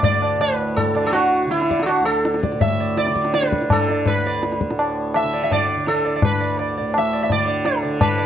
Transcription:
0.00 2.00 D2 medium
0.00 0.38 A2 medium
0.00 0.94 D3 medium
0.00 0.21 D5 medium
0.00 tabla tin medium
0.00 tabla ge medium
0.22 0.39 D5 soft
0.22 tabla na medium
0.38 2.53 A2 medium
0.38 0.78 B4 medium
0.38 tabla na medium
0.76 1.05 A4 medium
0.76 tabla tin medium
0.76 tabla ge medium
0.94 1.46 D3 medium
0.94 1.12 D5 soft
0.94 tabla na medium
1.07 1.12 A4 medium
1.13 1.50 F#4 medium
1.13 tabla tin medium
1.46 3.09 D3 medium
1.51 1.82 E4 medium
1.51 tabla te medium
1.62 tabla te medium
1.70 1.87 D5 soft
1.70 tabla ke medium
1.80 1.86 A4 medium
1.80 tabla te medium
1.86 2.05 F#4 medium
1.86 tabla na medium
2.00 4.16 D2 medium
2.05 2.40 A4 medium
2.25 tabla te medium
2.34 tabla te medium
2.43 2.60 D5 soft
2.43 tabla ke medium
2.52 4.70 A2 medium
2.52 tabla te medium
2.61 2.99 E5 medium
2.61 tabla tin medium
2.61 tabla ge medium
2.80 2.97 D5 soft
2.97 3.33 D5 medium
2.97 tabla te medium
3.07 3.62 D3 medium
3.07 tabla te medium
3.16 tabla ke medium
3.25 tabla te medium
3.34 3.71 B4 medium
3.34 tabla te medium
3.43 tabla te medium
3.52 tabla ke medium
3.62 5.24 D3 medium
3.62 tabla te medium
3.70 4.08 A4 medium
3.70 tabla na medium
3.70 tabla ge medium
3.89 4.06 D5 soft
3.89 tabla te medium
4.06 4.57 B4 medium
4.06 tabla tin loud
4.06 tabla ge medium
4.17 6.28 D2 medium
4.26 4.42 D5 soft
4.43 tabla te medium
4.52 tabla te medium
4.61 tabla ke medium
4.70 6.80 A2 medium
4.70 tabla te medium
4.79 4.95 D5 soft
4.79 tabla na medium
5.14 5.42 E5 medium
5.14 tabla na medium
5.24 5.76 D3 medium
5.33 5.50 D5 soft
5.43 5.50 E5 medium
5.51 5.67 D5 medium
5.51 tabla tin medium
5.51 tabla ge medium
5.68 5.85 D5 soft
5.76 7.33 D3 medium
5.87 6.18 A4 medium
5.87 tabla te medium
6.05 6.15 D5 soft
6.16 6.22 D5 medium
6.22 6.57 B4 medium
6.22 tabla na medium
6.22 tabla ge medium
6.28 8.26 D2 medium
6.40 6.56 D5 soft
6.59 6.75 D5 soft
6.77 8.26 A2 medium
6.77 6.93 D5 soft
6.94 7.22 E5 medium
6.94 tabla na medium
7.13 7.28 D5 soft
7.23 7.29 E5 medium
7.30 7.85 D3 medium
7.30 7.46 D5 medium
7.30 tabla tin medium
7.30 tabla ge medium
7.47 7.63 D5 soft
7.65 8.01 A4 medium
7.65 tabla te medium
7.82 8.26 D3 medium
7.82 7.98 D5 soft
8.01 8.26 B4 medium
8.01 tabla na medium
8.01 tabla ge medium
8.18 8.26 D5 soft

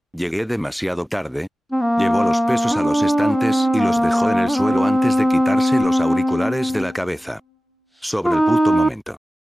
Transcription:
1.72 1.82 C4 soft
1.81 2.75 A#3 medium
2.74 2.83 D#4 soft
2.81 3.34 D4 medium
3.33 3.82 C4 medium
3.80 4.50 A#3 medium
4.48 4.56 D4 soft
4.55 6.86 C4 medium
8.25 8.36 F4 medium
8.34 8.89 D#4 loud

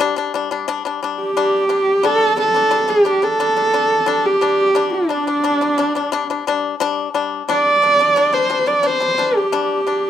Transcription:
0.00 0.14 G3 loud
0.00 0.14 D4 loud
0.00 1.02 G4 medium
0.00 0.53 A4 medium
0.16 0.31 G3 medium
0.16 0.32 D4 medium
0.34 0.48 G3 medium
0.34 0.49 D4 medium
0.51 0.65 G3 medium
0.51 0.66 D4 medium
0.68 0.82 G3 loud
0.68 0.82 D4 loud
0.85 0.99 G3 medium
0.85 1.00 D4 medium
1.03 1.30 G3 medium
1.03 1.30 D4 medium
1.20 2.06 G4 medium
1.37 1.64 G3 medium
1.37 1.64 D4 loud
1.69 1.97 G3 medium
1.69 1.97 D4 medium
2.03 2.31 G3 medium
2.03 2.32 D4 loud
2.03 2.38 A4 loud
2.37 2.51 G3 medium
2.37 2.52 D4 medium
2.37 2.91 A4 loud
2.54 2.69 G3 medium
2.54 2.69 D4 medium
2.71 2.85 G3 medium
2.71 2.86 D4 medium
2.88 3.02 G3 medium
2.88 3.03 D4 medium
2.88 3.25 G4 medium
3.05 3.19 G3 medium
3.05 3.20 D4 medium
3.22 3.36 G3 medium
3.22 3.37 D4 medium
3.22 4.27 A4 loud
3.40 3.54 G3 medium
3.40 3.54 D4 medium
3.56 3.71 G3 medium
3.56 3.71 D4 medium
3.74 4.01 G3 medium
3.74 4.01 D4 medium
4.06 4.35 G3 medium
4.06 4.35 D4 loud
4.25 4.95 G4 medium
4.41 4.69 G3 medium
4.41 4.69 D4 medium
4.75 5.03 G3 medium
4.75 5.03 D4 loud
4.93 6.54 D4 medium
5.09 5.23 G3 medium
5.09 5.24 D4 medium
5.27 5.41 G3 medium
5.27 5.41 D4 medium
5.44 5.58 G3 medium
5.44 5.58 D4 medium
5.61 5.75 G3 medium
5.61 5.75 D4 medium
5.78 5.92 G3 medium
5.78 5.92 D4 medium
5.95 6.09 G3 medium
5.95 6.10 D4 medium
6.12 6.26 G3 loud
6.12 6.26 D4 loud
6.30 6.43 G3 medium
6.30 6.44 D4 medium
6.47 6.74 G3 medium
6.47 6.75 D4 loud
6.80 7.08 G3 loud
6.80 7.08 D4 loud
7.14 7.42 G3 medium
7.14 7.42 D4 medium
7.49 7.76 G3 medium
7.49 7.76 D4 loud
7.49 8.35 D5 loud
7.82 7.96 G3 medium
7.82 7.97 D4 medium
7.99 8.13 G3 medium
7.99 8.14 D4 medium
8.16 8.30 G3 medium
8.16 8.30 D4 medium
8.33 8.47 G3 medium
8.33 8.47 D4 medium
8.33 8.69 C5 medium
8.50 8.64 G3 medium
8.50 8.64 D4 medium
8.66 8.81 G3 medium
8.66 8.81 D4 medium
8.66 8.87 D5 medium
8.83 8.97 G3 medium
8.83 8.98 D4 medium
8.83 9.38 C5 loud
9.00 9.15 G3 medium
9.00 9.15 D4 medium
9.18 9.46 G3 medium
9.18 9.46 D4 medium
9.37 10.09 G4 medium
9.52 9.80 G3 medium
9.52 9.80 D4 loud
9.87 10.09 G3 medium
9.87 10.09 D4 medium

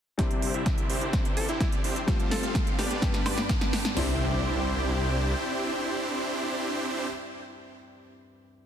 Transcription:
0.18 0.38 C2 loud
0.18 2.02 C3 medium
0.18 2.03 G3 medium
0.18 2.03 C4 medium
0.18 0.51 C4 medium
0.18 0.51 D4 medium
0.18 2.03 D4 medium
0.18 0.51 E4 medium
0.18 2.04 E4 medium
0.18 0.51 G4 medium
0.18 2.06 C5 medium
0.18 0.51 C5 loud
0.18 2.06 E5 medium
0.18 3.93 G5 medium
0.18 2.06 D6 medium
0.18 kick loud
0.18 snare soft
0.18 closed hi-hat medium
0.18 riser medium
0.31 closed hi-hat soft
0.42 0.62 C2 medium
0.42 open hi-hat loud
0.54 0.87 C4 medium
0.54 0.87 D4 medium
0.54 0.87 E4 medium
0.54 0.87 G4 medium
0.54 0.87 E5 loud
0.54 closed hi-hat soft
0.66 0.86 C2 medium
0.66 kick loud
0.66 snare soft
0.66 closed hi-hat medium
0.78 closed hi-hat soft
0.90 1.09 C2 medium
0.90 1.46 C4 medium
0.90 1.46 D4 medium
0.90 1.46 E4 medium
0.90 1.46 G4 medium
0.90 1.46 C5 medium
0.90 open hi-hat medium
1.01 closed hi-hat soft
1.13 1.33 G1 medium
1.13 kick loud
1.13 snare medium
1.13 closed hi-hat medium
1.25 closed hi-hat soft
1.37 1.47 G1 medium
1.37 1.46 A4 medium
1.37 open hi-hat loud
1.49 1.58 C4 medium
1.49 1.58 D4 medium
1.49 1.56 E4 medium
1.49 1.58 E4 medium
1.49 1.58 G4 medium
1.49 1.58 C5 loud
1.49 closed hi-hat soft
1.60 1.70 C2 loud
1.60 1.81 C4 medium
1.60 1.81 D4 medium
1.60 1.68 E4 medium
1.60 1.81 E4 medium
1.60 1.81 G4 medium
1.60 1.81 D5 medium
1.60 kick loud
1.60 snare medium
1.60 closed hi-hat medium
1.72 closed hi-hat soft
1.84 1.94 C2 medium
1.84 1.99 C4 medium
1.84 1.99 D4 medium
1.84 1.99 E4 medium
1.84 1.99 G4 medium
1.84 1.99 C5 medium
1.84 open hi-hat medium
1.96 closed hi-hat soft
2.06 2.27 F1 loud
2.06 2.97 G3 medium
2.06 2.97 A3 medium
2.06 2.40 C4 medium
2.06 2.98 C4 medium
2.06 2.40 F4 medium
2.06 2.98 F4 medium
2.06 2.40 G4 medium
2.06 3.01 A4 medium
2.06 2.40 A4 medium
2.06 2.40 C5 loud
2.06 3.01 F5 medium
2.06 3.01 C6 medium
2.06 kick loud
2.06 snare medium
2.06 closed hi-hat medium
2.20 closed hi-hat soft
2.31 2.51 F1 medium
2.31 2.44 A4 medium
2.31 snare medium
2.31 open hi-hat loud
2.43 2.76 C4 medium
2.43 2.76 F4 medium
2.43 2.76 G4 medium
2.43 2.76 A4 medium
2.43 2.76 F5 loud
2.43 closed hi-hat soft
2.55 2.75 F1 medium
2.55 kick loud
2.55 snare medium
2.55 closed hi-hat medium
2.67 closed hi-hat soft
2.78 2.98 F1 loud
2.78 3.23 B3 loud
2.78 3.23 D4 medium
2.78 2.86 G4 medium
2.78 3.23 G4 medium
2.78 3.23 B4 medium
2.78 3.23 D5 loud
2.78 snare medium
2.78 open hi-hat medium
2.90 2.98 G4 medium
2.90 closed hi-hat soft
3.01 3.91 G2 medium
3.01 3.22 G2 loud
3.01 3.92 G3 medium
3.01 3.92 B3 medium
3.01 3.92 D4 medium
3.01 3.93 G4 medium
3.01 3.96 B4 medium
3.01 3.95 D5 medium
3.01 3.96 D6 medium
3.01 kick loud
3.01 snare medium
3.01 closed hi-hat medium
3.14 snare medium
3.14 closed hi-hat soft
3.26 3.36 D2 medium
3.26 3.41 B3 loud
3.26 3.41 D4 medium
3.26 3.41 G4 medium
3.26 3.41 B4 medium
3.26 3.41 D5 loud
3.26 snare medium
3.26 open hi-hat loud
3.26 high woodblock medium
3.38 snare medium
3.38 closed hi-hat soft
3.49 3.59 G1 loud
3.49 kick loud
3.49 snare loud
3.49 closed hi-hat medium
3.61 snare medium
3.61 closed hi-hat soft
3.73 3.83 G1 medium
3.73 snare loud
3.73 open hi-hat loud
3.85 snare loud
3.85 closed hi-hat soft
3.95 5.34 C2 loud
3.95 7.05 G3 medium
3.95 7.07 C4 medium
3.95 7.07 D4 medium
3.95 7.08 D4 medium
3.95 7.07 E4 medium
3.95 7.09 E4 loud
3.95 7.07 G4 medium
3.95 7.07 C5 loud
3.95 7.07 C5 medium
3.95 7.07 D5 medium
3.95 7.07 G5 medium
3.95 snare loud
3.95 open hi-hat medium
3.95 impact medium

